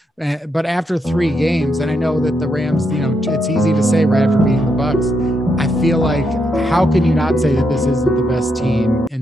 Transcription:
1.04 E2
1.34 B3
1.61 G#4
1.88 B3
2.17 B2
2.44 B3
2.72 F#2
2.99 A3
3.27 A4 D#5
3.56 G#2
3.83 B3
4.12 G#4 E5
4.39 B1
4.67 B3
4.94 F#4
5.19 B3
5.47 F#2
5.75 B3
6.01 C#2
6.26 A#3
6.53 E4 C#5
6.78 D#2
7.05 B3
7.30 F#4 B4
7.56 D2
7.82 B3
8.06 F#4
8.32 B3
8.59 A2
8.86 B3

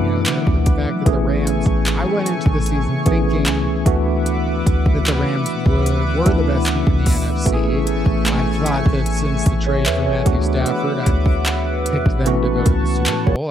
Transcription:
Already playing: F#2 E3 A3 B3 D4 E4 B4 E5 F#5 D6
0.26 D3, clap, closed hi-hat
0.47 D2, kick
0.66 kick, closed hi-hat
0.86 F#3
1.05 A1 E3 A3 B3 C#4 G#4 G#5 C#6, kick, closed hi-hat
1.47 closed hi-hat
1.66 A1, kick
1.86 clap, closed hi-hat
2.26 closed hi-hat
2.46 A1, kick
2.66 closed hi-hat
2.86 C#3
3.05 A1 E3 A3 B3 C#4 G#4, kick, closed hi-hat
3.46 C#2, clap, closed hi-hat
3.85 D2 E3 A3 B3 D4 F#4 B4 E5 F#5 D6, kick, closed hi-hat
4.26 closed hi-hat
4.66 D2, kick, closed hi-hat
4.86 kick
5.06 clap, closed hi-hat
5.46 closed hi-hat
5.66 D2, kick
5.86 closed hi-hat
6.25 D2 E3 A3 B3 D4 E4, kick, closed hi-hat
6.66 clap, closed hi-hat
6.87 D2, kick
7.06 kick, open hi-hat
7.45 A1 E3 A3 B3 C#4 F#4 G#5 C#6, kick, closed hi-hat
7.54 G#4
7.87 closed hi-hat
8.06 A1, kick
8.26 clap, closed hi-hat
8.66 closed hi-hat
8.86 A1, kick
9.06 closed hi-hat
9.46 A1, kick, closed hi-hat
9.67 G#4 C#5
9.86 E2 B4 E5, clap, closed hi-hat
10.06 A1 G#4 C#5
10.25 D2 E3 A3 B3 D4 F#4 B4 E5 F#5 D6, kick, closed hi-hat
10.66 closed hi-hat
11.06 D2, kick, closed hi-hat
11.26 kick
11.46 clap, closed hi-hat
11.86 E2, closed hi-hat
12.06 A1, kick
12.25 E3 A3 B3 C#4 F#4 F#5 A5 C#6, closed hi-hat
12.66 C#2, kick, closed hi-hat
13.06 A2, clap, closed hi-hat
13.26 A1 G#4 C#5, kick

